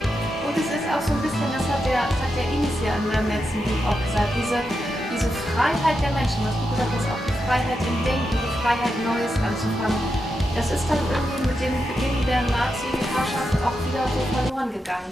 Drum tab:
HH |o---o---o---o---|o---o---o---o---|o---o---o---o---|o---o---o---o---|
SD |----o-----o-o---|----o-------o---|----o-----o-o---|----o-----o-o---|
BD |o-------o-----o-|o-------o-----o-|o-------o-----o-|o-------o-----o-|

HH |o---o---o---o---|o---o---o---o---|o---o---o-------|
SD |----o-------o---|----o-------o---|----o-----o-oooo|
BD |o-------o-----o-|o-------o-----o-|o-------o-------|